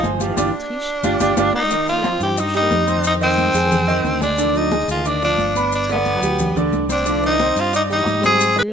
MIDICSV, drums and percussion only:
0, 0, Header, 1, 2, 480
1, 0, Start_track
1, 0, Key_signature, -3, "minor"
1, 0, Tempo, 334635
1, 531, Time_signature, 4, 2, 24, 8
1, 12379, End_track
2, 0, Start_track
2, 0, Title_t, "Drums"
2, 50, Note_on_c, 9, 63, 81
2, 56, Note_on_c, 9, 70, 31
2, 194, Note_off_c, 9, 63, 0
2, 199, Note_off_c, 9, 70, 0
2, 290, Note_on_c, 9, 63, 66
2, 293, Note_on_c, 9, 70, 70
2, 433, Note_off_c, 9, 63, 0
2, 436, Note_off_c, 9, 70, 0
2, 527, Note_on_c, 9, 63, 93
2, 537, Note_on_c, 9, 70, 101
2, 671, Note_off_c, 9, 63, 0
2, 681, Note_off_c, 9, 70, 0
2, 1484, Note_on_c, 9, 70, 89
2, 1490, Note_on_c, 9, 63, 104
2, 1627, Note_off_c, 9, 70, 0
2, 1633, Note_off_c, 9, 63, 0
2, 1724, Note_on_c, 9, 70, 110
2, 1729, Note_on_c, 9, 63, 106
2, 1867, Note_off_c, 9, 70, 0
2, 1872, Note_off_c, 9, 63, 0
2, 1965, Note_on_c, 9, 70, 97
2, 1966, Note_on_c, 9, 63, 100
2, 2108, Note_off_c, 9, 70, 0
2, 2109, Note_off_c, 9, 63, 0
2, 2447, Note_on_c, 9, 70, 88
2, 2455, Note_on_c, 9, 63, 34
2, 2591, Note_off_c, 9, 70, 0
2, 2598, Note_off_c, 9, 63, 0
2, 2692, Note_on_c, 9, 70, 29
2, 2693, Note_on_c, 9, 63, 35
2, 2835, Note_off_c, 9, 70, 0
2, 2836, Note_off_c, 9, 63, 0
2, 2927, Note_on_c, 9, 63, 99
2, 2931, Note_on_c, 9, 70, 29
2, 3071, Note_off_c, 9, 63, 0
2, 3075, Note_off_c, 9, 70, 0
2, 3165, Note_on_c, 9, 63, 35
2, 3166, Note_on_c, 9, 70, 68
2, 3309, Note_off_c, 9, 63, 0
2, 3310, Note_off_c, 9, 70, 0
2, 3403, Note_on_c, 9, 70, 89
2, 3407, Note_on_c, 9, 63, 35
2, 3547, Note_off_c, 9, 70, 0
2, 3550, Note_off_c, 9, 63, 0
2, 3644, Note_on_c, 9, 70, 30
2, 3647, Note_on_c, 9, 63, 36
2, 3787, Note_off_c, 9, 70, 0
2, 3790, Note_off_c, 9, 63, 0
2, 3886, Note_on_c, 9, 63, 78
2, 3887, Note_on_c, 9, 70, 31
2, 4029, Note_off_c, 9, 63, 0
2, 4030, Note_off_c, 9, 70, 0
2, 4123, Note_on_c, 9, 70, 72
2, 4130, Note_on_c, 9, 63, 65
2, 4266, Note_off_c, 9, 70, 0
2, 4274, Note_off_c, 9, 63, 0
2, 4358, Note_on_c, 9, 70, 88
2, 4366, Note_on_c, 9, 63, 34
2, 4501, Note_off_c, 9, 70, 0
2, 4510, Note_off_c, 9, 63, 0
2, 4606, Note_on_c, 9, 70, 29
2, 4610, Note_on_c, 9, 63, 34
2, 4750, Note_off_c, 9, 70, 0
2, 4754, Note_off_c, 9, 63, 0
2, 4849, Note_on_c, 9, 70, 31
2, 4850, Note_on_c, 9, 63, 65
2, 4992, Note_off_c, 9, 70, 0
2, 4994, Note_off_c, 9, 63, 0
2, 5083, Note_on_c, 9, 70, 71
2, 5091, Note_on_c, 9, 63, 35
2, 5226, Note_off_c, 9, 70, 0
2, 5234, Note_off_c, 9, 63, 0
2, 5326, Note_on_c, 9, 63, 34
2, 5326, Note_on_c, 9, 64, 87
2, 5330, Note_on_c, 9, 70, 81
2, 5470, Note_off_c, 9, 63, 0
2, 5470, Note_off_c, 9, 64, 0
2, 5473, Note_off_c, 9, 70, 0
2, 5565, Note_on_c, 9, 63, 34
2, 5565, Note_on_c, 9, 64, 66
2, 5574, Note_on_c, 9, 70, 32
2, 5708, Note_off_c, 9, 63, 0
2, 5708, Note_off_c, 9, 64, 0
2, 5717, Note_off_c, 9, 70, 0
2, 5801, Note_on_c, 9, 63, 81
2, 5809, Note_on_c, 9, 70, 29
2, 5944, Note_off_c, 9, 63, 0
2, 5953, Note_off_c, 9, 70, 0
2, 6045, Note_on_c, 9, 63, 75
2, 6049, Note_on_c, 9, 70, 73
2, 6188, Note_off_c, 9, 63, 0
2, 6193, Note_off_c, 9, 70, 0
2, 6288, Note_on_c, 9, 70, 96
2, 6431, Note_off_c, 9, 70, 0
2, 6525, Note_on_c, 9, 63, 37
2, 6533, Note_on_c, 9, 70, 31
2, 6669, Note_off_c, 9, 63, 0
2, 6676, Note_off_c, 9, 70, 0
2, 6765, Note_on_c, 9, 63, 99
2, 6773, Note_on_c, 9, 70, 31
2, 6908, Note_off_c, 9, 63, 0
2, 6916, Note_off_c, 9, 70, 0
2, 7003, Note_on_c, 9, 63, 36
2, 7010, Note_on_c, 9, 70, 64
2, 7146, Note_off_c, 9, 63, 0
2, 7154, Note_off_c, 9, 70, 0
2, 7246, Note_on_c, 9, 63, 35
2, 7247, Note_on_c, 9, 70, 83
2, 7390, Note_off_c, 9, 63, 0
2, 7390, Note_off_c, 9, 70, 0
2, 7481, Note_on_c, 9, 63, 36
2, 7492, Note_on_c, 9, 70, 30
2, 7625, Note_off_c, 9, 63, 0
2, 7636, Note_off_c, 9, 70, 0
2, 7718, Note_on_c, 9, 63, 86
2, 7736, Note_on_c, 9, 70, 30
2, 7862, Note_off_c, 9, 63, 0
2, 7879, Note_off_c, 9, 70, 0
2, 7966, Note_on_c, 9, 63, 69
2, 7975, Note_on_c, 9, 70, 73
2, 8109, Note_off_c, 9, 63, 0
2, 8118, Note_off_c, 9, 70, 0
2, 8209, Note_on_c, 9, 70, 86
2, 8210, Note_on_c, 9, 63, 34
2, 8353, Note_off_c, 9, 63, 0
2, 8353, Note_off_c, 9, 70, 0
2, 8452, Note_on_c, 9, 63, 36
2, 8455, Note_on_c, 9, 70, 28
2, 8596, Note_off_c, 9, 63, 0
2, 8598, Note_off_c, 9, 70, 0
2, 8687, Note_on_c, 9, 70, 32
2, 8689, Note_on_c, 9, 63, 62
2, 8831, Note_off_c, 9, 70, 0
2, 8832, Note_off_c, 9, 63, 0
2, 8927, Note_on_c, 9, 63, 34
2, 8928, Note_on_c, 9, 70, 68
2, 9071, Note_off_c, 9, 63, 0
2, 9072, Note_off_c, 9, 70, 0
2, 9165, Note_on_c, 9, 70, 78
2, 9178, Note_on_c, 9, 63, 32
2, 9178, Note_on_c, 9, 64, 83
2, 9308, Note_off_c, 9, 70, 0
2, 9322, Note_off_c, 9, 63, 0
2, 9322, Note_off_c, 9, 64, 0
2, 9413, Note_on_c, 9, 63, 33
2, 9413, Note_on_c, 9, 64, 71
2, 9418, Note_on_c, 9, 70, 31
2, 9556, Note_off_c, 9, 63, 0
2, 9556, Note_off_c, 9, 64, 0
2, 9562, Note_off_c, 9, 70, 0
2, 9651, Note_on_c, 9, 70, 28
2, 9654, Note_on_c, 9, 63, 82
2, 9794, Note_off_c, 9, 70, 0
2, 9797, Note_off_c, 9, 63, 0
2, 9886, Note_on_c, 9, 63, 72
2, 9891, Note_on_c, 9, 70, 70
2, 10029, Note_off_c, 9, 63, 0
2, 10034, Note_off_c, 9, 70, 0
2, 10123, Note_on_c, 9, 70, 83
2, 10132, Note_on_c, 9, 63, 33
2, 10267, Note_off_c, 9, 70, 0
2, 10275, Note_off_c, 9, 63, 0
2, 10371, Note_on_c, 9, 63, 35
2, 10371, Note_on_c, 9, 70, 27
2, 10514, Note_off_c, 9, 63, 0
2, 10514, Note_off_c, 9, 70, 0
2, 10607, Note_on_c, 9, 63, 92
2, 10614, Note_on_c, 9, 70, 31
2, 10750, Note_off_c, 9, 63, 0
2, 10757, Note_off_c, 9, 70, 0
2, 10847, Note_on_c, 9, 63, 34
2, 10853, Note_on_c, 9, 70, 67
2, 10991, Note_off_c, 9, 63, 0
2, 10996, Note_off_c, 9, 70, 0
2, 11089, Note_on_c, 9, 63, 33
2, 11099, Note_on_c, 9, 70, 90
2, 11232, Note_off_c, 9, 63, 0
2, 11243, Note_off_c, 9, 70, 0
2, 11325, Note_on_c, 9, 63, 37
2, 11340, Note_on_c, 9, 70, 29
2, 11469, Note_off_c, 9, 63, 0
2, 11483, Note_off_c, 9, 70, 0
2, 11565, Note_on_c, 9, 63, 76
2, 11580, Note_on_c, 9, 70, 30
2, 11708, Note_off_c, 9, 63, 0
2, 11724, Note_off_c, 9, 70, 0
2, 11813, Note_on_c, 9, 63, 67
2, 11814, Note_on_c, 9, 70, 73
2, 11956, Note_off_c, 9, 63, 0
2, 11958, Note_off_c, 9, 70, 0
2, 12049, Note_on_c, 9, 63, 33
2, 12054, Note_on_c, 9, 70, 97
2, 12193, Note_off_c, 9, 63, 0
2, 12197, Note_off_c, 9, 70, 0
2, 12293, Note_on_c, 9, 63, 34
2, 12295, Note_on_c, 9, 70, 31
2, 12379, Note_off_c, 9, 63, 0
2, 12379, Note_off_c, 9, 70, 0
2, 12379, End_track
0, 0, End_of_file